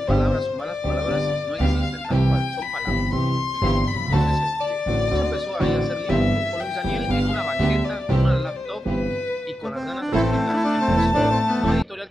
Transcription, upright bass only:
0.09 0.30 G1 medium
0.84 1.05 D2 medium
1.09 1.30 G1 medium
1.59 1.81 D2 medium
2.10 2.32 C2 medium
2.87 3.08 G1 medium
3.12 3.33 C2 medium
3.62 3.83 G1 medium
3.93 3.98 B1 soft
3.99 4.05 C2 medium
4.05 4.11 C#2 medium
4.11 4.32 D2 medium
4.86 5.07 A1 medium
5.11 5.32 D2 medium
5.61 5.81 A1 medium
6.10 6.30 G1 medium
6.84 7.05 G1 medium
7.09 7.30 G1 medium
7.59 7.80 D2 loud
8.09 8.30 C2 medium
8.86 9.06 G1 medium
10.12 10.33 A1 medium
10.88 11.09 E1 medium
11.13 11.34 A1 medium
11.63 11.82 E1 medium

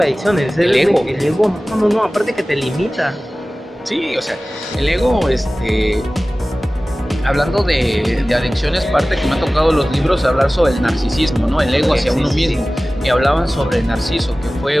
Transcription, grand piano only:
0.00 0.94 B2 medium
0.00 0.94 F#3 medium
0.00 0.94 B3 medium
0.00 0.94 D#4 medium
0.00 0.94 A#4 loud
0.96 1.64 B2 medium
0.96 1.64 F#3 medium
0.96 1.64 B3 medium
0.96 1.64 D#4 medium
0.96 1.64 A#4 medium
1.67 1.89 B2 medium
1.67 1.89 F#3 medium
1.67 1.89 B3 medium
1.67 1.89 D#4 medium
1.67 1.89 A#4 medium
1.91 2.59 B2 medium
1.91 2.59 F#3 medium
1.91 2.59 B3 medium
1.91 2.59 D#4 medium
1.91 2.59 A#4 medium
2.62 2.84 B2 medium
2.62 2.83 F#3 medium
2.62 2.83 B3 medium
2.62 2.83 D#4 medium
2.62 2.83 A#4 medium
2.85 3.31 B2 medium
2.85 3.31 F#3 medium
2.85 3.31 B3 medium
2.85 3.31 D#4 medium
2.85 3.31 A#4 medium
3.32 3.78 B2 medium
3.32 3.78 F#3 medium
3.32 3.78 B3 medium
3.32 3.78 D#4 medium
3.32 3.78 A#4 medium
3.80 4.02 B2 medium
3.80 4.02 F#3 medium
3.80 4.02 B3 medium
3.80 4.02 D#4 medium
3.80 4.02 A#4 medium
4.03 4.25 B2 medium
4.03 4.25 F#3 medium
4.03 4.25 B3 medium
4.03 4.25 D#4 medium
4.03 4.25 A#4 medium
4.27 4.49 B2 medium
4.27 4.49 F#3 medium
4.27 4.49 B3 medium
4.27 4.49 D#4 medium
4.27 4.49 A#4 medium
4.51 4.72 B2 medium
4.51 4.72 F#3 medium
4.51 4.72 B3 medium
4.51 4.72 D#4 medium
4.51 4.72 A#4 medium
4.74 5.42 B2 medium
4.74 5.42 F#3 medium
4.74 5.42 B3 medium
4.74 5.42 D#4 medium
4.74 5.42 A#4 medium
5.45 6.37 B2 medium
5.45 6.37 F#3 medium
5.45 6.37 B3 medium
5.45 6.37 D#4 medium
5.45 6.37 A#5 medium
6.40 6.60 B2 medium
6.40 6.60 F#3 medium
6.40 6.61 B3 medium
6.40 6.60 D#4 medium
6.40 6.61 A#4 loud
6.63 7.31 B2 loud
6.63 7.31 F#3 medium
6.63 7.31 B3 medium
6.63 7.31 D#4 medium
6.63 7.31 B4 loud
7.34 8.26 B2 medium
7.34 8.26 F#3 medium
7.34 8.26 B3 medium
7.34 8.26 D#4 medium
7.34 8.26 A#4 loud
8.29 8.49 B2 medium
8.29 8.49 F#3 medium
8.29 8.49 B3 medium
8.29 8.49 D#4 medium
8.29 8.49 A#4 medium
8.52 9.20 B2 medium
8.52 9.20 F#3 medium
8.52 9.20 B3 medium
9.23 10.15 B2 medium
9.23 10.15 F#3 medium
9.23 10.15 B3 medium
9.23 10.15 D#4 medium
9.23 10.15 A#5 medium
10.18 10.38 B2 medium
10.18 10.38 F#3 medium
10.18 10.38 B3 medium
10.18 10.38 D#4 medium
10.18 10.38 A#4 loud
10.41 11.09 B2 loud
10.41 11.09 F#3 medium
10.41 11.09 B3 medium
10.41 11.09 D#4 medium
10.41 11.09 B4 loud
11.12 12.04 B2 medium
11.12 12.04 F#3 medium
11.12 12.04 B3 medium
11.12 12.04 D#4 medium
11.12 12.04 A#4 loud
12.07 12.27 F#3 medium
12.07 12.27 B3 medium
12.07 12.27 D#4 medium
12.07 12.27 A#4 medium
12.30 12.98 B2 medium
12.30 12.98 E3 medium
12.30 12.98 B3 medium
12.30 12.98 C#4 medium
12.30 12.98 G#4 medium
13.01 13.93 B2 medium
13.01 13.93 E3 medium
13.01 13.93 B3 medium
13.01 13.93 C#4 medium
13.01 13.93 G#4 medium
13.96 14.16 B2 medium
13.96 14.16 E3 medium
13.96 14.16 B3 medium
13.96 14.16 C#4 medium
13.96 14.16 G#4 loud
14.19 14.65 B2 loud
14.19 14.65 E3 medium
14.19 14.65 B3 medium
14.19 14.65 C#4 medium
14.19 14.65 B4 loud

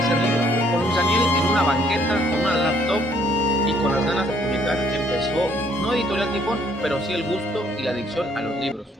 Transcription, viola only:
0.00 0.81 C#4 medium
1.20 1.94 C#4 medium
1.96 2.33 C4 medium
2.34 3.11 C4 medium
3.52 4.29 F4 medium
4.31 4.69 G#4 medium
4.70 5.48 G#4 medium
5.91 6.76 F4 soft
6.78 7.21 D#4 soft
7.23 8.12 D#4 soft
8.61 8.72 F4 soft

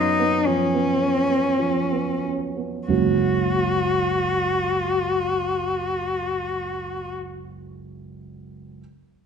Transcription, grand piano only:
0.00 2.85 F#2 soft
0.00 0.19 B3 soft
0.00 0.35 C#4 soft
0.19 0.62 B3 soft
0.47 0.90 F3 soft
0.74 1.19 B3 soft
1.02 1.49 C#4 soft
1.30 1.79 B3 soft
1.59 2.11 F3 soft
1.92 2.45 B3 soft
2.24 2.76 C#4 soft
2.57 2.89 B3 soft
2.88 7.09 F#1 soft
2.88 7.10 C#2 soft
2.88 7.09 F#3 soft
2.88 7.10 A#3 soft
2.88 7.10 C#4 soft
2.88 7.10 F#4 soft

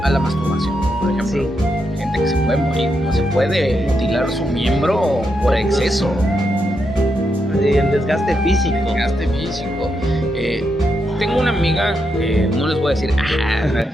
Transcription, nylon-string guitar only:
0.05 0.80 D#3 soft
0.05 0.40 G3 medium
0.05 0.40 C#4 soft
0.05 0.41 F4 medium
0.44 0.82 G3 medium
0.44 0.82 C#4 medium
0.44 0.82 F4 medium
0.83 1.57 A#2 medium
1.00 1.36 G3 medium
1.00 1.36 C#4 medium
1.00 1.36 F4 medium
1.40 1.94 C4 medium
1.40 1.94 G4 medium
1.40 1.94 A#4 medium
1.58 2.33 G#3 soft
2.16 2.70 C4 medium
2.16 2.70 G4 medium
2.16 2.71 A#4 medium
2.35 3.10 D#3 soft
2.73 3.09 C4 medium
2.73 3.09 G4 soft
2.73 3.09 A#4 medium
3.12 3.87 G3 soft
3.12 3.23 C#4 soft
3.12 3.24 F4 medium
3.12 3.24 A#4 medium
3.32 3.86 C#4 medium
3.32 3.86 F4 medium
3.32 3.86 A#4 medium
3.89 4.64 C3 soft
3.89 4.05 A#3 medium
3.89 4.05 E4 medium
3.89 4.05 G#4 medium
4.07 4.62 A#3 medium
4.07 4.62 E4 medium
4.07 4.62 G#4 medium
4.65 5.40 F3 soft
4.65 5.00 G#3 soft
4.65 5.00 D#4 soft
4.65 5.01 G4 medium
5.03 5.58 G#3 medium
5.03 5.58 D#4 medium
5.43 6.17 C3 medium
5.62 5.97 G#3 medium
5.62 5.97 D#4 medium
5.62 5.97 G4 medium
5.99 6.54 F3 medium
5.99 6.54 A#3 medium
5.99 6.54 C#4 medium
6.18 6.93 G2 soft
6.57 6.83 F3 soft
6.57 6.83 A#3 medium
6.57 6.83 C#4 medium
6.95 7.70 C3 soft
6.95 7.07 A#3 medium
6.95 7.07 E4 medium
6.95 7.07 G4 medium
7.16 7.50 A#3 medium
7.16 7.51 E4 medium
7.16 7.51 G4 medium
7.53 8.07 G#3 medium
7.53 8.07 D#4 medium
7.53 8.08 G4 medium
7.72 8.47 F3 medium
8.10 8.49 G#3 medium
8.10 8.49 D#4 medium
8.10 8.49 G4 medium
8.50 9.24 C3 medium
8.67 9.03 G#3 medium
8.67 9.03 D#4 medium
8.67 9.03 G4 medium
9.06 9.61 C#4 medium
9.06 9.61 G#4 medium
9.06 9.61 C5 medium
9.25 10.00 A#3 soft
9.64 10.01 C#4 medium
9.64 10.01 G#4 soft
9.64 10.01 C5 medium
10.01 10.77 D#3 medium
10.01 10.18 C#4 medium
10.01 10.18 G4 medium
10.01 10.18 C5 medium
10.21 10.57 C#4 medium
10.21 10.57 G4 medium
10.21 10.57 C5 medium
10.60 11.15 D#4 medium
10.60 11.15 G4 medium
10.60 11.15 C5 medium
10.79 11.54 G#3 medium
11.18 11.72 D#4 medium
11.18 11.72 G4 medium
11.18 11.73 C5 medium
11.57 12.31 D#3 medium
11.76 12.11 D#4 medium
11.76 12.11 G4 medium
11.76 12.11 C5 medium
12.13 12.68 E4 medium
12.13 12.68 G#4 medium
12.13 12.68 A#4 medium
12.33 13.08 F#3 soft
12.71 13.26 E4 soft
12.71 13.26 G#4 medium
12.71 13.26 A#4 medium
13.09 13.82 C#3 soft
13.28 13.64 E4 medium
13.28 13.64 G#4 medium
13.28 13.64 A#4 medium
13.66 13.82 A3 medium
13.66 13.82 E4 medium
13.66 13.82 G4 medium

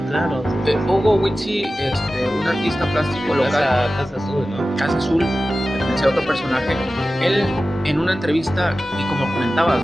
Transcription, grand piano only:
0.15 0.28 G2 medium
0.30 0.37 C2 soft
0.44 0.96 G#1 medium
1.05 1.30 G#1 medium
1.79 1.86 G#1 soft
1.92 2.06 G#1 loud
2.07 2.15 G#1 soft
2.22 2.61 G#2 medium
2.67 2.80 D2 medium
2.82 3.07 G1 medium
3.27 3.53 G2 medium
3.71 3.97 G1 loud
4.16 4.80 G2 medium
4.89 5.03 D2 medium
5.06 5.13 G1 soft
5.21 5.72 C2 medium
5.79 6.05 C2 medium
6.54 6.62 C2 soft
6.67 6.81 C2 loud
6.83 6.90 C2 soft
6.97 7.36 C3 medium
7.43 7.55 G#1 medium
7.57 7.83 G1 loud
8.02 8.28 G2 medium
8.47 8.72 G1 loud
8.92 9.56 G2 medium
9.67 9.80 D2 medium

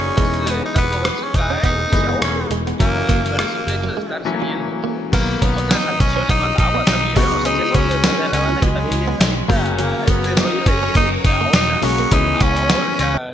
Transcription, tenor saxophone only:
0.00 0.50 C#4 medium
0.49 0.64 B3 medium
0.65 0.76 D#4 medium
0.78 1.24 B3 medium
1.23 1.38 C#4 medium
1.36 1.64 D#4 medium
1.65 2.19 D#4 loud
2.24 2.50 C#4 medium
2.80 3.34 A#3 loud
3.39 4.22 A#3 medium
5.14 5.45 A#3 medium
5.43 5.74 B3 medium
5.72 6.02 D#4 medium
6.00 6.29 C#4 medium
6.30 6.57 D#4 loud
6.59 6.86 D#4 medium
6.88 7.18 D#4 loud
7.17 7.47 F#4 loud
7.46 7.76 D#4 loud
7.75 8.33 C#4 loud
8.34 8.64 C#4 medium
8.63 9.50 G#3 medium
9.80 10.11 A#3 medium
10.09 10.41 B3 medium
10.39 10.69 D#4 medium
10.68 10.96 C#4 medium
10.97 11.09 D#4 loud
11.26 11.52 D#4 loud
11.55 11.85 D#4 loud
11.84 12.15 F#4 loud
12.13 12.45 D#4 loud
12.43 13.00 C#4 loud
13.00 13.18 C#4 medium

